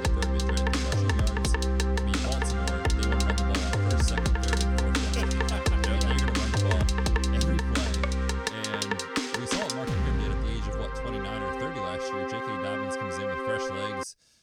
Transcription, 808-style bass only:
X:1
M:4/4
L:1/8
Q:"Swing 16ths" 1/4=171
K:Dblyd
V:1 name="808-style bass" clef=bass
C,,4- C,, G,, C,,2 | C,,6- C,, z | C,,4- C,, G,, D,, B,,, | C,,6- C,, z |
C,,4- C,, G,, C,,2 | C,,6- C,, z | z8 | z8 |
z8 | z8 |]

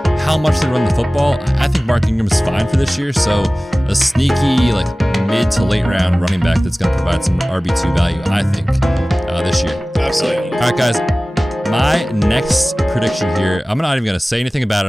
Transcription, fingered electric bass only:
X:1
M:4/4
L:1/16
Q:1/4=106
K:Fm
V:1 name="Fingered electric bass" clef=bass
F,,,3 F,,2 z2 F,,,3 C,,3 F,,,3 | F,,,3 F,,2 z2 F,,,3 C,,3 F,,,3 | B,,,3 B,,2 z2 B,,,3 F,,3 B,,,3 | C,,3 C,2 z2 C,,3 G,,3 C,,3 |
z16 | z16 |]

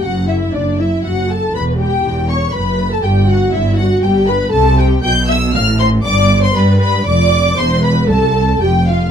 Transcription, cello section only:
X:1
M:3/4
L:1/8
Q:1/4=118
K:Glyd
V:1 name="Cello section" clef=bass
F,,2 F,,2 F,,2 | E,,2 E,,2 F,,2 | G,,2 G,,2 G,,2 | [K:C] C,2 B,,2 A,,2 |
G,,2 G,2 F,,2 | E,,2 C,,2 F,,2 |]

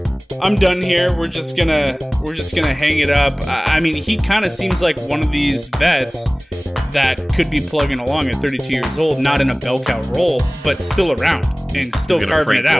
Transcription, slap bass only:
X:1
M:4/4
L:1/16
Q:"Swing 16ths" 1/4=116
K:Cmix
V:1 name="Slap bass" clef=bass
C,, z C, C, C,, z C, C, C,, z C, z C,,2 C, C, | F,,, z F,, F,, F,,, z F,, F,, F,,,2 F,, z F,,, z F,, F,, | B,,, z B,, B,, B,,, z B,, B,, B,,,2 B,, z B,,, z B,, B,, | F,,, z F,, F,, F,,, z F,, F,, F,,,2 F,, z F,,, z F,, F,, |
C,, z C, C, C,, z C, C, C,, z C, z C,,2 C, C, | F,,, z F,, F,, F,,, z F,, F,, F,,,2 F,, z F,,, z F,, F,, |]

